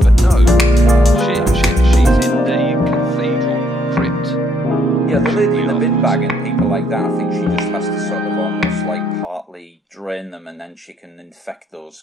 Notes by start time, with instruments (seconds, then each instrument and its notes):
Already playing: analog synth pad G#3
0.01 analog synth bass A#1, analog synth pad D3 A#3 F4, kick, shaker
0.18 open hi-hat, low conga, shaker
0.30 kick, shaker
0.45 tine electric piano A#3 F4 G#4 D5, open hi-hat, high conga, low conga, shaker
0.60 finger snap, shaker
0.77 open hi-hat, shaker
0.86 tine electric piano A#3 F4 G#4 D5, shaker
1.06 open hi-hat, shaker
1.13 tine electric piano G3 F4, analog synth pad B3
1.18 analog synth pad F3 G5, tine electric piano G#4 B4, shaker
1.35 high conga, shaker
1.46 analog synth bass G1, kick, low conga, shaker
1.63 finger snap, open hi-hat, low conga, shaker
1.76 analog synth bass B1, shaker
1.93 open hi-hat, low conga, shaker
2.03 analog synth bass G1, tine electric piano C3 A#3 D#4 C5, high conga, shaker
2.22 open hi-hat, shaker
2.31 tine electric piano C3 A#3, analog synth pad D#3 C4 A#4 D5
2.35 tine electric piano D#4 D5
2.80 low conga
2.93 finger snap
3.97 finger snap, low conga
4.64 tine electric piano C3 A#3 D#4, analog synth pad E3 A#3 G#4
4.70 tine electric piano E4 G#4
5.14 low conga
5.26 finger snap
6.30 finger snap
6.59 low conga
6.97 tine electric piano F3 D#4, analog synth pad F3 G#3 D#4 G5
7.01 tine electric piano G4 G#4
7.46 low conga
7.58 finger snap
8.63 finger snap, low conga